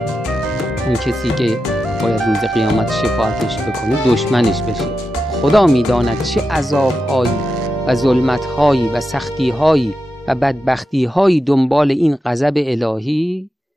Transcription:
Already playing: A#1 D3 F3 A#3 D4 G4 F5
0.07 C5, high conga, short guiro, maracas
0.24 C2 C3 D#3 G3 C4 G4 D#5, high bongo, high conga, long guiro, claves, maracas
0.42 C2 D#4 C5, high bongo, high conga, maracas
0.51 C3
0.60 C3 D#3 G3 C4 G4, high bongo, high conga, short guiro, maracas
0.69 C2
0.77 G3 C4 G4 D5, high conga, low conga, short guiro, claves, maracas
0.94 C5, muted nylon-string guitar stroke, high bongo, high conga, low conga, long guiro, maracas
1.12 G3 C4 G4 D#5, high bongo, high conga, maracas
1.29 C3 D#3 G3 C4 G4 C5, high bongo, low bongo, high conga, short guiro, maracas
1.47 high bongo, high conga, short guiro, claves, maracas
1.64 G1 D3 F3 A#3 D4 G4 D5, high bongo, high conga, long guiro, maracas
1.82 G1 F5, high conga, maracas
1.91 G2
2.00 D3 F3 A#3 D4 G4, high bongo, high conga, short guiro, claves, maracas
2.08 G1
2.18 A#3 D4 F4 G5, short guiro, maracas
2.35 muted nylon-string guitar stroke, high bongo, high conga, long guiro, maracas
2.52 A#3 D4 G4 D5, high conga, maracas
2.69 A#1 D3 F3 A#3 D4 G4 F5, high bongo, low bongo, high conga, short guiro, claves, maracas
2.87 C5 D#5, high conga, short guiro, maracas
3.04 C2 C3 D#3 G3 C4 G4, high bongo, high conga, long guiro, claves, maracas
3.22 C2 D#4 F5, high bongo, high conga, maracas
3.32 C3
3.40 C3 D#3 G3 C4 G4, high bongo, high conga, short guiro, maracas
3.49 C2
3.57 G3 C4 G4 G5, high conga, low conga, short guiro, claves, maracas
3.74 muted nylon-string guitar stroke, high bongo, high conga, long guiro, maracas
3.92 G3 C4 G4 A4 D#5, low bongo, high conga, maracas
4.09 A1 C3 D#3 G3 C4 G4 C5, low bongo, high conga, short guiro, maracas
4.26 low bongo, high conga, short guiro, claves, maracas
4.44 G1 D3 F3 A#3 D4 F4 G4, high bongo, high conga, long guiro, maracas
4.62 high conga, maracas
4.71 G1
4.79 F3 A#3 D4 G4 D5, high bongo, high conga, short guiro, claves, maracas
4.98 short guiro, maracas
5.15 D2 F4, muted nylon-string guitar stroke, high bongo, high conga, long guiro, maracas
5.32 F3 A#3 D4 G4 D5, high conga, maracas
5.50 F3 A#3 D4 G4, high bongo, low bongo, high conga, short guiro, claves, maracas
5.67 F3 A#3 D4 G4 D#5, high conga, short guiro, maracas
5.84 C2 C3 D#3 G3 C4 G4, high bongo, high conga, long guiro, claves, maracas
6.02 G4, high bongo, high conga, maracas
6.12 C2
6.20 D#3 G3 C4 G4, high bongo, high conga, short guiro, maracas
6.37 D#5, high conga, low conga, short guiro, claves, maracas
6.55 G2, muted nylon-string guitar stroke, high bongo, high conga, low conga, long guiro, maracas
6.72 D#3 G3 C4 G4 C5, high bongo, high conga, maracas
6.90 D#3 G3 C4 G4 D#5, high bongo, low bongo, high conga, short guiro, maracas
7.08 D#3 G3 C4 G4, high bongo, high conga, short guiro, claves, maracas
7.24 G1 G2 D3 F3 G3 A#3 D4 F4 G4 A#4, low bongo, low conga, long guiro, claves, maracas

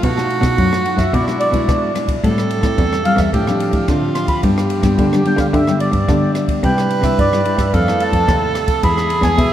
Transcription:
0.03 B2 A3 D#4 F#4, kick, ride
0.18 A3 D#4 F#4, cross-stick
0.30 ride
0.41 B2 A3 D#4 F#4, kick, cross-stick, ride
0.58 F#2 F#3, kick, ride
0.73 cross-stick
0.85 A3 D#4 F#4 F#5, ride
0.97 F#2 E5, kick, cross-stick, ride
1.13 B2 G#3 D4 E4 D5, kick, ride
1.28 G#3 D4 E4, cross-stick
1.40 D5, ride
1.51 B2 G#3 D4 E4, kick, ride
1.68 B2, kick, cross-stick, ride
1.95 G#3 D4 E4, cross-stick, ride
2.08 kick, ride
2.23 A2 G3 C4 E4 A4, kick, ride
2.38 cross-stick
2.50 ride
2.62 A2 G3 C4 E4, kick, cross-stick, ride
2.78 E2 E3, kick, ride
2.93 cross-stick
3.05 G3 C4 E4 F5, ride
3.16 E2 E5, kick, cross-stick, ride
3.33 A2 F3 C4 D4 G4, kick, ride
3.47 F3 C4 D4, cross-stick
3.60 ride
3.71 A2, kick, ride
3.88 A2 D3 F3 C4 D4 F4, kick, cross-stick, ride
4.15 C6, cross-stick, ride
4.28 B5, kick, ride
4.43 G2 G3 B3 D4 G4, kick, ride
4.58 cross-stick
4.70 ride
4.82 G2 G3 B3 D4, kick, cross-stick, ride
4.98 D3, kick, ride
5.13 G3 B3 D4, cross-stick
5.25 G3 B3 D4 G5, ride
5.37 D3 F5, kick, cross-stick, ride
5.54 G2 D3 E5, kick, ride
5.67 G3 B3 D4, cross-stick
5.80 D5, ride
5.92 G2, kick, ride
6.09 D3 G3 B3 D4, kick, cross-stick, ride
6.35 cross-stick, ride
6.48 kick, ride
6.63 C3 G3 D4 E4 B4 G5, kick, ride
6.78 cross-stick
6.90 ride
7.02 C3 G3 D4 E4 E5, kick, cross-stick, ride
7.18 G2 G3 D5, kick, ride
7.33 G3 D4 E4, cross-stick
7.45 D4 E4, ride
7.57 G2 E5, kick, cross-stick, ride
7.73 F2 F3 A3 C4 E4 A4 F5, kick, ride
7.87 A3 C4 E4, cross-stick
8.00 A5, ride
8.12 F2, kick, ride
8.28 D#2 C3 A3 C4 E4, kick, cross-stick, ride
8.55 cross-stick, ride
8.68 kick, ride
8.83 E2 E3 G#3 B3 E4 G#4 B5, kick, ride
8.98 cross-stick
9.10 ride
9.22 E2 G#3 B3 E4 G#5, kick, cross-stick, ride
9.38 B2 E5, kick, ride

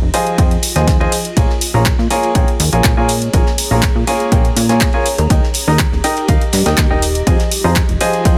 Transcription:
Already playing: F4 D#5 G#5 A#5
0.02 F1
0.14 F3 F4 G#4 C5 D#5 G#5, open hi-hat, ride
0.27 closed hi-hat
0.38 F2 F3 F4 G#4 C5 D#5 G5, kick, closed hi-hat, ride
0.51 closed hi-hat
0.63 open hi-hat, ride
0.76 D#2 F3 F4 G#4 C5 D#5 G#5, snare, closed hi-hat
0.87 kick, snare, closed hi-hat, ride
1.00 F3 F4 G#4 C5 D#5 G#5, ride
1.12 open hi-hat, ride
1.25 closed hi-hat
1.37 A#1 A#3 F4 G#4 A#4 C#5 G#5, kick, closed hi-hat, ride
1.50 snare
1.61 open hi-hat, ride
1.74 A#1 A#3 F4 G#4 A#4 C#5 A#5
1.86 kick, snare, clap, closed hi-hat, ride
1.98 A#2, snare
2.10 A#3 F4 G#4 A#4 C#5 G#5, snare, open hi-hat, ride
2.23 closed hi-hat, ride
2.35 A#1 A#3 F4 G#4 A#4 C#5 G5, kick, closed hi-hat, ride
2.44 A#5, closed hi-hat
2.59 D#2, snare, open hi-hat, ride
2.73 A#1 A#3 F4 G#4 A#4 C#5 G#5, closed hi-hat
2.84 A#1, kick, snare, clap, closed hi-hat, ride
2.97 A#2 A#3 F4 G#4 A#4 C#5 G#5
3.08 open hi-hat, ride
3.22 closed hi-hat
3.33 A#1 A#3 F4 G#4 A#4 C#5 G#5, kick, closed hi-hat, ride
3.46 snare
3.58 open hi-hat, ride
3.71 A#1 A#3 F4 G#4 A#4 C#5 A#5
3.82 kick, snare, clap, closed hi-hat, ride
3.96 A#2
4.07 A#3 F4 G#4 A#4 C#5 G#5, open hi-hat, ride
4.20 closed hi-hat
4.32 A#1 A#3 F4 G#4 A#4 C#5 G5, kick, closed hi-hat, ride
4.45 closed hi-hat
4.56 A#2, open hi-hat, ride
4.69 A#3 F4 G#4 A#4 C#5 G#5, snare, closed hi-hat
4.80 kick, snare, clap, closed hi-hat, ride
4.93 F4 G#4 A#4 C#5 G#5, ride
5.06 G4, open hi-hat, ride
5.18 D#2 D#5, closed hi-hat
5.30 D#2 D#4 A#4 D#5 G5, kick, closed hi-hat, ride
5.43 snare
5.54 open hi-hat, ride
5.68 D#2 D#4 A#4 D#5 A#5
5.79 kick, snare, clap, closed hi-hat, ride
5.92 D#1, snare
6.04 D#4 A#4 D#5 G5, snare, open hi-hat, ride
6.17 closed hi-hat, ride
6.28 D#2 D#4 A#4 D#5 F5, kick, closed hi-hat, ride
6.41 closed hi-hat
6.53 G2, snare, open hi-hat, ride
6.66 D#2 D#4 A#4 D#5 G5, snare, closed hi-hat, ride
6.78 D#2, kick, snare, clap, closed hi-hat, ride
6.90 D#1 D#4 A#4 D#5 G5
7.02 open hi-hat, ride
7.15 closed hi-hat
7.27 F2 F3 F4 G#4 C5 D#5 G#5, kick, closed hi-hat, ride
7.39 snare, closed hi-hat
7.51 open hi-hat, ride
7.64 F2 F3 F4 G#4 C5 D#5 A#5
7.76 kick, snare, clap, closed hi-hat, ride
7.88 F1 G#5, closed hi-hat
8.01 F3 F4 G#4 C5 D#5 G#5, open hi-hat, ride
8.13 closed hi-hat
8.25 F2 F3 F4 G#4 C5 D#5 G5, kick, closed hi-hat, ride

